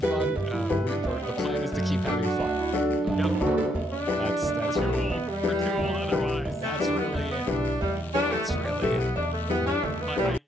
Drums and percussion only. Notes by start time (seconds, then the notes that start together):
0.03 high conga, short guiro
0.20 low conga, short guiro
0.36 cowbell, long guiro
0.54 high conga
0.70 high conga, low conga, short guiro
0.87 short guiro
1.04 cowbell, long guiro
1.38 high conga, short guiro
1.56 short guiro
1.72 cowbell, long guiro
1.90 high conga
2.06 high conga, short guiro
2.23 short guiro
2.40 cowbell, long guiro
2.74 high conga, short guiro
2.91 short guiro
3.07 cowbell, high conga, long guiro
3.24 high conga, high timbale
3.35 high timbale
3.40 low conga, short guiro
3.47 low timbale
3.58 low conga, low timbale, short guiro
3.75 cowbell, low conga, long guiro
4.08 high conga, short guiro
4.25 high conga, short guiro
4.42 cowbell, low conga, long guiro
4.75 high conga, low timbale, short guiro
4.93 short guiro
5.09 cowbell, long guiro
5.43 high conga, short guiro
5.61 high conga, short guiro
5.78 cowbell, low conga, long guiro
6.12 high conga, low conga, short guiro
6.28 short guiro
6.45 cowbell, low conga, long guiro
6.79 high conga, short guiro
6.96 high conga, short guiro
7.12 cowbell, low conga, long guiro
7.47 high conga, low conga, short guiro
7.65 short guiro
7.81 cowbell, low conga, long guiro
8.15 high conga, short guiro
8.32 high conga, short guiro
8.49 cowbell, low conga, long guiro
8.82 high conga, low conga, short guiro
9.00 short guiro
9.16 cowbell, long guiro
9.50 high conga, short guiro
9.67 short guiro
9.83 cowbell, low conga, long guiro
10.17 high conga, low timbale, short guiro
10.34 short guiro